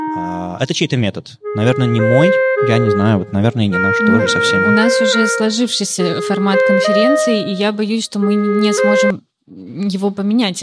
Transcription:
0.00 0.58 D#4 medium
1.43 2.00 G#4 medium
1.99 2.55 C5 loud
2.56 2.83 G#4 medium
2.87 3.11 G#4 medium
3.73 4.17 A#4 medium
4.19 4.28 C5 medium
4.26 4.85 A#4 medium
4.83 5.14 C5 loud
5.13 5.39 A#4 medium
5.99 6.50 G#4 medium
6.53 6.80 C5 loud
6.84 7.36 D#5 medium
8.22 8.79 G#4 loud
8.78 9.10 C5 loud

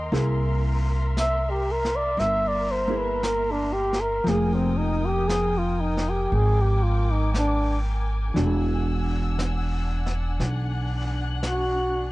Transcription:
0.00 0.12 G#3 medium
0.00 0.13 C4 soft
0.00 0.13 G4 soft
0.00 0.17 A#4 medium
0.00 8.31 A#4 medium
0.00 0.15 D#5 medium
0.00 2.14 A#5 medium
0.00 4.22 C6 medium
0.12 2.14 C2 medium
0.12 2.87 A#3 medium
0.12 2.89 E4 soft
0.12 2.90 G#4 medium
0.12 4.21 E5 medium
0.12 brush sweep soft
0.12 snare soft
1.17 1.51 E5 medium
1.17 brush sweep soft
1.17 snare soft
1.17 hi-hat pedal medium
1.50 1.73 G4 medium
1.72 1.97 A#4 medium
1.85 snare soft
1.96 2.21 D5 medium
2.17 4.20 G1 medium
2.17 2.49 E5 medium
2.17 4.24 A#5 medium
2.17 brush sweep soft
2.17 snare soft
2.48 2.73 D5 medium
2.71 2.99 C5 medium
2.88 4.26 A#3 soft
2.88 4.27 E4 soft
2.88 4.27 G#4 soft
2.98 3.25 B4 medium
3.23 3.53 A#4 medium
3.23 brush sweep soft
3.23 snare soft
3.23 hi-hat pedal medium
3.51 3.74 D4 medium
3.73 4.02 G4 medium
3.93 snare soft
4.00 4.30 A#4 medium
4.24 6.28 F1 medium
4.24 8.34 F3 soft
4.24 8.31 G5 medium
4.24 12.11 G#5 medium
4.24 6.28 D#6 medium
4.24 brush sweep soft
4.24 snare soft
4.28 8.37 A#3 soft
4.28 4.56 G#4 medium
4.34 8.36 G#4 soft
4.54 4.79 C4 medium
4.77 5.08 D#4 medium
5.06 5.29 G4 medium
5.27 5.59 G#4 medium
5.27 brush sweep soft
5.27 snare soft
5.27 hi-hat pedal medium
5.58 5.82 F4 medium
5.80 6.11 D#4 medium
5.97 snare soft
6.09 6.36 G4 medium
6.30 8.32 G#1 medium
6.30 8.33 D6 medium
6.30 brush sweep soft
6.35 6.63 G#4 medium
6.61 6.84 G4 medium
6.83 7.12 F4 medium
7.11 7.31 D#4 medium
7.34 brush sweep soft
7.34 snare soft
7.34 hi-hat pedal medium
7.38 7.77 D4 medium
8.34 10.37 E1 medium
8.34 12.11 E3 soft
8.34 12.11 D4 soft
8.34 12.11 D4 medium
8.34 12.11 F#4 soft
8.34 12.11 F#5 medium
8.34 10.39 E6 medium
8.34 brush sweep soft
8.34 snare soft
9.39 brush sweep soft
9.39 snare soft
9.39 hi-hat pedal medium
10.06 snare soft
10.40 12.11 B1 medium
10.40 12.11 F#6 medium
10.40 brush sweep soft
10.40 snare soft
11.43 brush sweep soft
11.43 snare medium
11.43 hi-hat pedal medium
11.48 12.08 F#4 medium

